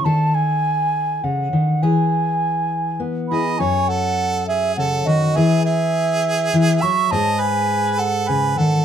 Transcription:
<<
  \new Staff \with { instrumentName = "Flute" } { \time 3/4 \key fis \dorian \tempo 4 = 102 a''8 gis''4. fis''4 | gis''2~ gis''8 b''8 | gis''8 fis''4 e''8 fis''8 dis''8 | e''8 e''2 cis'''8 |
a''8 gis''4 fis''8 gis''8 fis''8 | }
  \new Staff \with { instrumentName = "Harmonica" } { \time 3/4 \key fis \dorian r2. | r2 r8 dis''8 | cis''8 a'4 gis'8 a'8 fis'8 | gis'8 gis'2 e''8 |
dis''8 b'4 a'8 b'8 a'8 | }
  \new Staff \with { instrumentName = "Steel-string acoustic guitar" } { \clef bass \time 3/4 \key fis \dorian << { a'2. | gis'2~ gis'8 <e' gis'>8 | a'2. | gis'2. |
gis'2. | } \\ { dis2 cis8 dis8 | e2 b4 | fis,2 cis8 dis8 | e2 e8 fis8 |
gis,2 cis8 dis8 | } >> }
>>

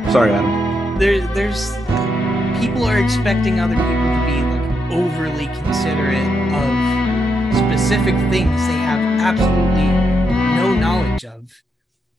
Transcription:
<<
  \new Staff \with { instrumentName = "String section" } { \time 4/4 \key e \minor \tempo 4 = 129 <b e' gis'>2 <a c' g'>2 | <g e' fis'>2 <a fis'>2 | <b e' fis'>2 <b dis' fis'>2 | <g e' fis'>2 <b e' fis'>2 |
<a b g'>2 <g d' e'>2 | <a c' fis'>2 <b e' g'>4 <b dis' fis'>4 | }
  \new Staff \with { instrumentName = "Cello" } { \time 4/4 \key e \minor gis2 r2 | g2 b4 a4 | b2 r2 | g2 b4 a4 |
g2 b4 a4 | fis2 b4 a8 g8 | }
  \new Staff \with { instrumentName = "Nylon-string guitar" } { \time 4/4 \key e \minor <b, e gis b e'>2 r2 | <b, e g b fis'>2 r2 | <b, e b e' fis'>2 r2 | <b, e g b fis'>2 r2 |
<b, d a b g'>2 r2 | <fis a c' fis'>2 r2 | }
  \new Staff \with { instrumentName = "Upright bass" } { \clef bass \time 4/4 \key e \minor e,2 a,,2 | g,,2 a,,2 | b,,2 b,,2 | e,2 b,,2 |
b,,2 e,2 | fis,,2 b,,4 b,,4 | }
>>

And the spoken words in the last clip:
Sorry, Adam. there there's people are expecting other people to be like overly considerate of specific things they have absolutely no knowledge of